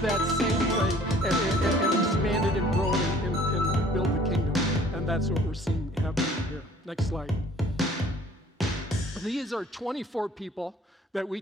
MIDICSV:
0, 0, Header, 1, 7, 480
1, 0, Start_track
1, 0, Key_signature, 1, "major"
1, 0, Tempo, 405405
1, 590, Time_signature, 4, 2, 24, 8
1, 13350, End_track
2, 0, Start_track
2, 0, Title_t, "Digital synth lead"
2, 0, Program_c, 0, 84
2, 108, Note_on_c, 0, 88, 99
2, 341, Note_off_c, 0, 88, 0
2, 348, Note_on_c, 0, 88, 95
2, 711, Note_off_c, 0, 88, 0
2, 830, Note_on_c, 0, 86, 99
2, 1013, Note_off_c, 0, 86, 0
2, 1434, Note_on_c, 0, 88, 89
2, 1508, Note_off_c, 0, 88, 0
2, 1551, Note_on_c, 0, 88, 80
2, 1628, Note_off_c, 0, 88, 0
2, 1790, Note_on_c, 0, 88, 90
2, 1868, Note_off_c, 0, 88, 0
2, 1915, Note_on_c, 0, 88, 75
2, 1989, Note_off_c, 0, 88, 0
2, 2157, Note_on_c, 0, 88, 95
2, 2512, Note_off_c, 0, 88, 0
2, 2753, Note_on_c, 0, 81, 86
2, 2830, Note_off_c, 0, 81, 0
2, 2874, Note_on_c, 0, 81, 77
2, 2948, Note_off_c, 0, 81, 0
2, 3232, Note_on_c, 0, 81, 88
2, 3328, Note_off_c, 0, 81, 0
2, 3353, Note_on_c, 0, 83, 86
2, 3533, Note_off_c, 0, 83, 0
2, 3952, Note_on_c, 0, 88, 93
2, 4288, Note_off_c, 0, 88, 0
2, 4314, Note_on_c, 0, 88, 90
2, 4430, Note_off_c, 0, 88, 0
2, 13350, End_track
3, 0, Start_track
3, 0, Title_t, "Synth arpeggio sound"
3, 0, Program_c, 1, 84
3, 110, Note_on_c, 1, 69, 102
3, 141, Note_off_c, 1, 69, 0
3, 232, Note_on_c, 1, 64, 105
3, 281, Note_off_c, 1, 64, 0
3, 472, Note_on_c, 1, 72, 80
3, 545, Note_off_c, 1, 72, 0
3, 589, Note_on_c, 1, 64, 83
3, 620, Note_off_c, 1, 64, 0
3, 830, Note_on_c, 1, 69, 102
3, 860, Note_off_c, 1, 69, 0
3, 953, Note_on_c, 1, 64, 102
3, 1001, Note_off_c, 1, 64, 0
3, 1193, Note_on_c, 1, 72, 78
3, 1266, Note_off_c, 1, 72, 0
3, 1310, Note_on_c, 1, 64, 82
3, 1340, Note_off_c, 1, 64, 0
3, 1550, Note_on_c, 1, 69, 102
3, 1580, Note_off_c, 1, 69, 0
3, 1674, Note_on_c, 1, 64, 106
3, 1722, Note_off_c, 1, 64, 0
3, 1914, Note_on_c, 1, 76, 75
3, 1942, Note_off_c, 1, 76, 0
3, 2033, Note_on_c, 1, 72, 83
3, 2108, Note_off_c, 1, 72, 0
3, 2155, Note_on_c, 1, 64, 78
3, 2202, Note_off_c, 1, 64, 0
3, 2273, Note_on_c, 1, 72, 80
3, 2302, Note_off_c, 1, 72, 0
3, 2396, Note_on_c, 1, 64, 77
3, 2467, Note_off_c, 1, 64, 0
3, 13350, End_track
4, 0, Start_track
4, 0, Title_t, "Supersaw synth"
4, 0, Program_c, 2, 81
4, 0, Note_on_c, 2, 57, 83
4, 0, Note_on_c, 2, 64, 80
4, 0, Note_on_c, 2, 65, 77
4, 0, Note_on_c, 2, 72, 76
4, 0, Note_on_c, 2, 76, 97
4, 561, Note_off_c, 2, 64, 0
4, 561, Note_off_c, 2, 65, 0
4, 561, Note_off_c, 2, 76, 0
4, 562, Note_off_c, 2, 57, 0
4, 562, Note_off_c, 2, 72, 0
4, 589, Note_on_c, 2, 64, 78
4, 589, Note_on_c, 2, 65, 75
4, 589, Note_on_c, 2, 76, 94
4, 590, Note_on_c, 2, 57, 84
4, 590, Note_on_c, 2, 72, 78
4, 922, Note_off_c, 2, 64, 0
4, 922, Note_off_c, 2, 65, 0
4, 922, Note_off_c, 2, 72, 0
4, 922, Note_off_c, 2, 76, 0
4, 923, Note_off_c, 2, 57, 0
4, 952, Note_on_c, 2, 57, 85
4, 952, Note_on_c, 2, 64, 76
4, 952, Note_on_c, 2, 65, 76
4, 952, Note_on_c, 2, 72, 77
4, 952, Note_on_c, 2, 76, 94
4, 1887, Note_off_c, 2, 57, 0
4, 1887, Note_off_c, 2, 72, 0
4, 1887, Note_off_c, 2, 76, 0
4, 1888, Note_off_c, 2, 64, 0
4, 1888, Note_off_c, 2, 65, 0
4, 1913, Note_on_c, 2, 64, 76
4, 1913, Note_on_c, 2, 65, 76
4, 1913, Note_on_c, 2, 72, 76
4, 1913, Note_on_c, 2, 74, 91
4, 1914, Note_on_c, 2, 57, 85
4, 2242, Note_off_c, 2, 57, 0
4, 2242, Note_off_c, 2, 64, 0
4, 2242, Note_off_c, 2, 65, 0
4, 2242, Note_off_c, 2, 72, 0
4, 2242, Note_off_c, 2, 74, 0
4, 2270, Note_on_c, 2, 57, 92
4, 2270, Note_on_c, 2, 64, 84
4, 2271, Note_on_c, 2, 65, 86
4, 2271, Note_on_c, 2, 72, 84
4, 2271, Note_on_c, 2, 77, 101
4, 2481, Note_off_c, 2, 64, 0
4, 2482, Note_off_c, 2, 57, 0
4, 2482, Note_off_c, 2, 65, 0
4, 2482, Note_off_c, 2, 72, 0
4, 2482, Note_off_c, 2, 77, 0
4, 2510, Note_on_c, 2, 62, 74
4, 2511, Note_on_c, 2, 57, 79
4, 2511, Note_on_c, 2, 67, 74
4, 2511, Note_on_c, 2, 71, 73
4, 2511, Note_on_c, 2, 78, 87
4, 2843, Note_off_c, 2, 57, 0
4, 2843, Note_off_c, 2, 62, 0
4, 2843, Note_off_c, 2, 67, 0
4, 2843, Note_off_c, 2, 71, 0
4, 2843, Note_off_c, 2, 78, 0
4, 2873, Note_on_c, 2, 57, 79
4, 2873, Note_on_c, 2, 62, 72
4, 2873, Note_on_c, 2, 67, 73
4, 2873, Note_on_c, 2, 71, 74
4, 2873, Note_on_c, 2, 78, 90
4, 4402, Note_off_c, 2, 57, 0
4, 4402, Note_off_c, 2, 62, 0
4, 4402, Note_off_c, 2, 67, 0
4, 4402, Note_off_c, 2, 71, 0
4, 4402, Note_off_c, 2, 78, 0
4, 4431, Note_on_c, 2, 57, 79
4, 4431, Note_on_c, 2, 62, 72
4, 4431, Note_on_c, 2, 67, 70
4, 4431, Note_on_c, 2, 71, 71
4, 4431, Note_on_c, 2, 78, 89
4, 4763, Note_off_c, 2, 57, 0
4, 4763, Note_off_c, 2, 62, 0
4, 4763, Note_off_c, 2, 67, 0
4, 4763, Note_off_c, 2, 71, 0
4, 4763, Note_off_c, 2, 78, 0
4, 4793, Note_on_c, 2, 62, 73
4, 4793, Note_on_c, 2, 67, 72
4, 4793, Note_on_c, 2, 78, 86
4, 4794, Note_on_c, 2, 57, 79
4, 4794, Note_on_c, 2, 71, 71
4, 6322, Note_off_c, 2, 57, 0
4, 6322, Note_off_c, 2, 62, 0
4, 6322, Note_off_c, 2, 67, 0
4, 6322, Note_off_c, 2, 71, 0
4, 6322, Note_off_c, 2, 78, 0
4, 13350, End_track
5, 0, Start_track
5, 0, Title_t, "Sub bass"
5, 0, Program_c, 3, 38
5, 0, Note_on_c, 3, 29, 99
5, 566, Note_off_c, 3, 29, 0
5, 589, Note_on_c, 3, 29, 97
5, 927, Note_off_c, 3, 29, 0
5, 952, Note_on_c, 3, 29, 102
5, 1887, Note_off_c, 3, 29, 0
5, 1911, Note_on_c, 3, 41, 99
5, 2029, Note_off_c, 3, 41, 0
5, 2511, Note_on_c, 3, 31, 90
5, 2848, Note_off_c, 3, 31, 0
5, 2873, Note_on_c, 3, 31, 93
5, 4406, Note_off_c, 3, 31, 0
5, 4431, Note_on_c, 3, 31, 92
5, 4768, Note_off_c, 3, 31, 0
5, 4793, Note_on_c, 3, 31, 94
5, 6326, Note_off_c, 3, 31, 0
5, 13350, End_track
6, 0, Start_track
6, 0, Title_t, "Impact"
6, 0, Program_c, 4, 103
6, 2511, Note_on_c, 4, 60, 69
6, 4430, Note_off_c, 4, 60, 0
6, 13350, End_track
7, 0, Start_track
7, 0, Title_t, "Drums"
7, 110, Note_on_c, 9, 42, 77
7, 229, Note_off_c, 9, 42, 0
7, 350, Note_on_c, 9, 42, 68
7, 468, Note_off_c, 9, 42, 0
7, 472, Note_on_c, 9, 40, 85
7, 589, Note_on_c, 9, 36, 119
7, 590, Note_off_c, 9, 40, 0
7, 590, Note_on_c, 9, 42, 81
7, 590, Note_on_c, 9, 49, 49
7, 708, Note_off_c, 9, 36, 0
7, 709, Note_off_c, 9, 42, 0
7, 709, Note_off_c, 9, 49, 0
7, 714, Note_on_c, 9, 40, 65
7, 831, Note_on_c, 9, 42, 72
7, 832, Note_off_c, 9, 40, 0
7, 949, Note_off_c, 9, 42, 0
7, 952, Note_on_c, 9, 36, 105
7, 1070, Note_off_c, 9, 36, 0
7, 1071, Note_on_c, 9, 42, 83
7, 1189, Note_off_c, 9, 42, 0
7, 1310, Note_on_c, 9, 36, 105
7, 1311, Note_on_c, 9, 42, 68
7, 1428, Note_off_c, 9, 36, 0
7, 1429, Note_off_c, 9, 42, 0
7, 1550, Note_on_c, 9, 38, 114
7, 1550, Note_on_c, 9, 42, 81
7, 1550, Note_on_c, 9, 49, 42
7, 1669, Note_off_c, 9, 38, 0
7, 1669, Note_off_c, 9, 42, 0
7, 1669, Note_off_c, 9, 49, 0
7, 1789, Note_on_c, 9, 42, 69
7, 1789, Note_on_c, 9, 48, 64
7, 1790, Note_on_c, 9, 36, 104
7, 1907, Note_off_c, 9, 42, 0
7, 1907, Note_off_c, 9, 48, 0
7, 1908, Note_off_c, 9, 36, 0
7, 1912, Note_on_c, 9, 48, 61
7, 2030, Note_on_c, 9, 42, 81
7, 2030, Note_on_c, 9, 47, 78
7, 2031, Note_off_c, 9, 48, 0
7, 2148, Note_off_c, 9, 42, 0
7, 2148, Note_off_c, 9, 47, 0
7, 2152, Note_on_c, 9, 47, 75
7, 2271, Note_off_c, 9, 47, 0
7, 2271, Note_on_c, 9, 42, 70
7, 2271, Note_on_c, 9, 45, 101
7, 2389, Note_off_c, 9, 42, 0
7, 2389, Note_off_c, 9, 45, 0
7, 2394, Note_on_c, 9, 45, 87
7, 2511, Note_on_c, 9, 36, 111
7, 2512, Note_off_c, 9, 45, 0
7, 2629, Note_off_c, 9, 36, 0
7, 2874, Note_on_c, 9, 36, 99
7, 2992, Note_off_c, 9, 36, 0
7, 3231, Note_on_c, 9, 36, 96
7, 3350, Note_off_c, 9, 36, 0
7, 3469, Note_on_c, 9, 38, 112
7, 3588, Note_off_c, 9, 38, 0
7, 3711, Note_on_c, 9, 36, 55
7, 3830, Note_off_c, 9, 36, 0
7, 4431, Note_on_c, 9, 36, 117
7, 4549, Note_off_c, 9, 36, 0
7, 4793, Note_on_c, 9, 36, 99
7, 4912, Note_off_c, 9, 36, 0
7, 5151, Note_on_c, 9, 36, 100
7, 5269, Note_off_c, 9, 36, 0
7, 5390, Note_on_c, 9, 38, 115
7, 5508, Note_off_c, 9, 38, 0
7, 5631, Note_on_c, 9, 36, 103
7, 5749, Note_off_c, 9, 36, 0
7, 6351, Note_on_c, 9, 36, 114
7, 6469, Note_off_c, 9, 36, 0
7, 6713, Note_on_c, 9, 36, 103
7, 6832, Note_off_c, 9, 36, 0
7, 7071, Note_on_c, 9, 36, 102
7, 7189, Note_off_c, 9, 36, 0
7, 7310, Note_on_c, 9, 38, 117
7, 7428, Note_off_c, 9, 38, 0
7, 7551, Note_on_c, 9, 36, 57
7, 7669, Note_off_c, 9, 36, 0
7, 8270, Note_on_c, 9, 36, 114
7, 8389, Note_off_c, 9, 36, 0
7, 8633, Note_on_c, 9, 36, 98
7, 8751, Note_off_c, 9, 36, 0
7, 8990, Note_on_c, 9, 36, 99
7, 9108, Note_off_c, 9, 36, 0
7, 9228, Note_on_c, 9, 38, 110
7, 9347, Note_off_c, 9, 38, 0
7, 9470, Note_on_c, 9, 36, 101
7, 9588, Note_off_c, 9, 36, 0
7, 10188, Note_on_c, 9, 38, 76
7, 10189, Note_on_c, 9, 36, 100
7, 10306, Note_off_c, 9, 38, 0
7, 10308, Note_off_c, 9, 36, 0
7, 10550, Note_on_c, 9, 57, 75
7, 10552, Note_on_c, 9, 36, 99
7, 10669, Note_off_c, 9, 57, 0
7, 10670, Note_off_c, 9, 36, 0
7, 13350, End_track
0, 0, End_of_file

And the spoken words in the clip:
that same thing and, and, and expand it and grow it and, and, and build the kingdom. And that's what we're seeing happening here. Next slide. These are 24 people that we